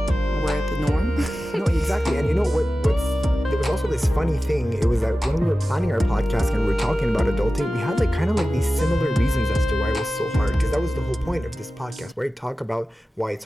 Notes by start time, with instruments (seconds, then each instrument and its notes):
Already playing: synth keys G3 D4 F4 A#4, alto saxophone D5
0.07 808-style bass G1, synth keys G3 D4 F4 C5, alto saxophone C5, kick, closed hi-hat
0.47 clap, closed hi-hat
0.86 808-style bass D2, synth keys G3 D4 F4 A#4, alto saxophone A#4, kick, closed hi-hat
1.26 alto saxophone A#4, closed hi-hat
1.66 808-style bass C#2, kick, closed hi-hat
2.05 synth keys C#3 B3 C#4 E4, clap, closed hi-hat
2.26 808-style bass C#2
2.44 alto saxophone B4, open hi-hat
2.83 808-style bass C2, synth keys C3 C4 D#4 A#4, alto saxophone D5, kick, closed hi-hat
3.22 808-style bass C2, synth keys C3 C4 D#4 A#4, kick, closed hi-hat
3.45 alto saxophone C5
3.63 clap, closed hi-hat
4.02 808-style bass C2, synth keys C3 C4 D#4 G#4, kick, closed hi-hat
4.10 synth keys A#4
4.42 closed hi-hat
4.63 808-style bass G2
4.82 808-style bass C2, synth keys C5, kick, closed hi-hat
5.01 synth keys A#4 D5
5.22 clap, closed hi-hat
5.41 808-style bass G2, synth keys C5 D#5
5.61 synth keys C5, open hi-hat
5.80 synth keys G4 A#4
5.98 808-style bass G1, synth keys G3 D4 F4 A#4, alto saxophone A#4, kick, closed hi-hat
6.38 808-style bass G1, synth keys G3 D4 F4 G4, kick, closed hi-hat
6.79 clap, closed hi-hat
7.17 808-style bass G1, synth keys G3 D4 F4 A#4, kick, closed hi-hat
7.58 alto saxophone F4, closed hi-hat
7.98 808-style bass E2, kick, closed hi-hat
8.19 alto saxophone G#4
8.36 synth keys C#3 C#4 D#4 B4, clap, closed hi-hat
8.44 synth keys E4
8.57 808-style bass C#2
8.76 alto saxophone C5, open hi-hat
8.96 808-style bass C#3
9.15 808-style bass C2, synth keys C3 C4 D#4 A#4, kick, closed hi-hat
9.54 808-style bass C2, synth keys C3 C4 D#4 C5, kick, closed hi-hat
9.95 clap, closed hi-hat
10.33 808-style bass C2, synth keys C3 C4 D#4 A#4, kick, closed hi-hat
10.47 closed hi-hat
10.54 kick
10.60 closed hi-hat
10.73 closed hi-hat
11.14 closed hi-hat
11.53 closed hi-hat
11.92 open hi-hat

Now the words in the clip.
we're the norm. no, exactly. And you know what? What's there was also this funny thing. It was that when we were planning our podcast and we were talking about adulting, we had like kind of like these similar reasons as to why it was so hard. Because that was the whole point of this podcast, where I talk about why it's